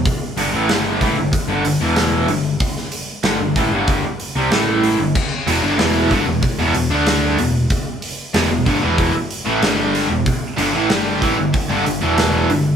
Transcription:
<<
  \new Staff \with { instrumentName = "Distorted electric guitar" } { \clef bass \time 4/4 \key g \major \tempo 4 = 94 r8 <g, d>16 <a, e>16 <g, d g>8 <a, e>16 <g, d>16 r16 <g, d>16 <g, d>16 <e, b, e>8. <g, d>8 | r4 <g, d>16 <g, d>16 <a, e>16 <g, d g>8 r8 <c g>16 <a, e a>8. <g, d>16 | r8 <e, b,>16 <g, d>16 <e, b, e>8 <g, d>16 <e, b,>16 r16 <e, b,>16 <e, b,>16 <d a d'>8. <e, b,>8 | r4 <e, b,>16 <e, b,>16 <g, d>16 <e, b, e>8 r8 <a, e>16 <g, d g>8. <e, b,>16 |
r8 <g, d>16 <a, e>16 <g, d g>8 <a, e>16 <g, d>16 r16 <g, d>16 <g, d>16 <e, b, e>8. <g, d>8 | }
  \new Staff \with { instrumentName = "Distorted electric guitar" } { \clef bass \time 4/4 \key g \major r1 | r1 | r8 <e, b,>16 <g, d>16 <e, b, e>8 <g, d>16 <e, b,>16 r16 <e, b,>16 <e, b,>16 <d a d'>8. <e, b,>8 | r4 <e, b,>16 <e, b,>16 <g, d>16 <e, b, e>8 r8 <a, e>16 <g, d g>8. <e, b,>16 |
r8 <g, d>16 <a, e>16 <g, d g>8 <a, e>16 <g, d>16 r16 <g, d>16 <g, d>16 <e, b, e>8. <g, d>8 | }
  \new Staff \with { instrumentName = "Overdriven electric guitar" } { \clef bass \time 4/4 \key g \major r8 <g, d>16 <a, e>16 <g, d g>8 <a, e>16 <g, d>16 r16 <g, d>16 <g, d>16 <e, b, e>8. <g, d>8 | r4 <g, d>16 <g, d>16 <a, e>16 <g, d g>8 r8 <c g>16 <a, e a>8. <g, d>16 | r8 <e, b,>16 <g, d>16 <e, b, e>8 <g, d>16 <e, b,>16 r16 <e, b,>16 <e, b,>16 <d a d'>8. <e, b,>8 | r4 <e, b,>16 <e, b,>16 <g, d>16 <e, b, e>8 r8 <a, e>16 <g, d g>8. <e, b,>16 |
r8 <g, d>16 <a, e>16 <g, d g>8 <a, e>16 <g, d>16 r16 <g, d>16 <g, d>16 <e, b, e>8. <g, d>8 | }
  \new Staff \with { instrumentName = "Picked electric bass" } { \clef bass \time 4/4 \key g \major r8 g,,16 a,,16 g,,8 a,,16 g,,16 r16 g,,16 g,,16 e,,8. g,,8 | r4 g,,16 g,,16 a,,16 g,,8 r8 c,16 a,,8. g,,16 | r8 e,,16 g,,16 e,,8 g,,16 e,,16 r16 e,,16 e,,16 d,8. e,,8 | r4 e,,16 e,,16 g,,16 e,,8 r8 a,,16 g,,8. e,,16 |
r8 g,,16 a,,16 g,,8 a,,16 g,,16 r16 g,,16 g,,16 e,,8. g,,8 | }
  \new DrumStaff \with { instrumentName = "Drums" } \drummode { \time 4/4 <hho bd>8 hho8 <hho sn>8 <hho bd sn>8 <hho bd>8 hho8 <hho sn>8 hho8 | <hho bd>16 sn16 hho8 <hho sn>8 <hho bd>8 <hho bd>8 hho8 <hho sn>8 hho8 | <cymc bd>8 hho8 <hho sn>8 <hho bd sn>8 <hho bd>8 hho8 <hho sn>8 hho8 | <hho bd>8 hho8 <hho sn>8 <hho bd>8 <hho bd>8 hho8 <hho sn>8 hho8 |
<hho bd>8 hho8 <hho sn>8 <hho bd sn>8 <hho bd>8 hho8 <hho sn>8 hho8 | }
>>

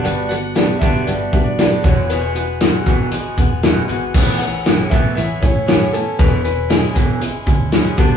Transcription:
<<
  \new Staff \with { instrumentName = "Grand piano" } { \time 4/4 \key a \major \tempo 4 = 117 r8 fis''4 e''4 e''16 d''8. cis''8 | b'2.~ b'8 r8 | r8 fis''4 e''8 e''8 cis''8 cis''8 a'8 | b'8 b'8 gis'2 r4 | }
  \new Staff \with { instrumentName = "Steel-string acoustic guitar" } { \time 4/4 \key a \major <g b d' fis'>8 <b d' fis'>8 <g b d' fis'>8 <b d' fis'>8 <g b d' fis'>8 <b d' fis'>8 <g b d' fis'>8 <e gis b fis'>8 | <e, b, e gis b fis'>8 <e gis b fis'>8 <e, b, e gis b fis'>8 <e gis b fis'>8 <e gis b fis'>8 <e gis b fis'>8 <e, b, e gis b fis'>8 <e gis b fis'>8 | <a, e b cis' e'>8 <b cis' e'>8 <a, e b cis' e'>8 <b cis' e'>8 <e b cis' e'>8 <b cis' e'>8 <a, e b cis' e'>8 <b cis' e'>8 | <e, b, e gis cis' e'>8 <e gis cis' e'>8 <e, b, e gis cis' e'>8 <e gis cis' e'>8 <e gis cis' e'>8 <e gis cis' e'>8 <e, b, e gis cis' e'>8 <b d' fis'>8 | }
  \new Staff \with { instrumentName = "Clean electric guitar" } { \clef bass \time 4/4 \key a \major <g b>8 <g b>8 <g b>8 <g b d'>8 <g b>8 <g b>8 <g b>8 <e, b, e>8 | <e, b,>8 <e, b,>8 <e, b,>8 <e, b, e>8 <e, b,>8 <e, b,>8 <e, b,>8 <e, b,>8 | <a, e b>8 <a, e>8 <a, e>8 <a, e b>8 <a, e>8 <a, e>8 <a, e>8 <a, e>8 | <e, b, e>8 <e, b,>8 <e, b,>8 <e, b, e>8 <e, b,>8 <e, b,>8 <e, b,>8 <g b d'>8 | }
  \new Staff \with { instrumentName = "Fingered electric bass" } { \clef bass \time 4/4 \key a \major g,,4. g,,8 g,,8 g,4 e,,8~ | e,,4. gis,,4 e,,4 gis,,8 | a,,4. a,,8 a,,8 a,4. | e,,4. gis,,4 d,4 g,,8 | }
  \new DrumStaff \with { instrumentName = "Drums" } \drummode { \time 4/4 hh8 hh8 <hh sn>8 <hh bd>8 hh8 <hh bd>8 <hh sn>8 <hh bd>8 | hh8 hh8 <hh sn>8 <hh bd>8 hh8 <hh bd>8 <hh sn>8 hh8 | <cymc bd>8 hh8 <hh sn>8 <hh bd>8 hh8 <hh bd>8 <hh sn>8 hh8 | <hh bd>8 hh8 <hh sn>8 <hh bd>8 hh8 <hh bd>8 <hh sn>8 <hh bd>8 | }
>>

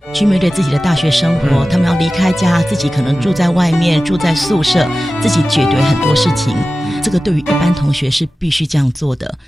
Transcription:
<<
  \new Staff \with { instrumentName = "Violin" } { \time 2/4 \key d \major \tempo 4 = 129 fis''8 d''8 a''8 g''8 | fis''8 fis''8 e''8. d''16 | g''8 e''8 b''8 a''8 | fis''4 r4 |
fis''8 d''8 a''8 g''8 | fis''8 fis''8 e''8. d''16 | g''8 e''8 b''8 a''8 | fis''4 r4 |
d''8 r4. | }
  \new Staff \with { instrumentName = "Violin" } { \time 2/4 \key d \major d''4 e''4 | d''4 cis''4 | b'4 cis''4 | d''4. r8 |
fis'8 d'8 a'8 g'8 | fis'8 fis'8 e'8. d'16 | g'8 e'8 b'8 a'8 | fis'4 r4 |
d'8 r4. | }
  \new Staff \with { instrumentName = "Viola" } { \time 2/4 \key d \major a'4 fis'4 | d''4 b'4~ | b'2 | a'4 b'8 a'8 |
d'4 d'4 | d'2 | d'4 cis'4 | d'4. r8 |
d'8 r4. | }
  \new Staff \with { instrumentName = "Cello" } { \clef bass \time 2/4 \key d \major d4 cis4 | b,4 a,4 | g,4 a,4 | d4. r8 |
d4 cis4 | b,4 a,4 | g,4 a,4 | d4. r8 |
d8 r4. | }
>>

